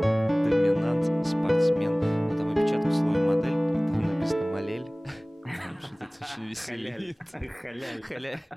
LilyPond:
\new Staff \with { instrumentName = "Nylon-string guitar" } { \time 4/4 \key a \major \tempo 4 = 57 << { cis''8 b'4 b'8 a'8 gis'8 b'8 r8 | <a, e cis' e' a'>1 | } \\ { a,16 <e d'>16 e16 <e d'>16 a16 <e d'>16 e16 <e d'>16 a,16 <e d'>16 a16 <e d'>16 e16 <e d'>16 a16 <e d'>16 | r1 | } >> }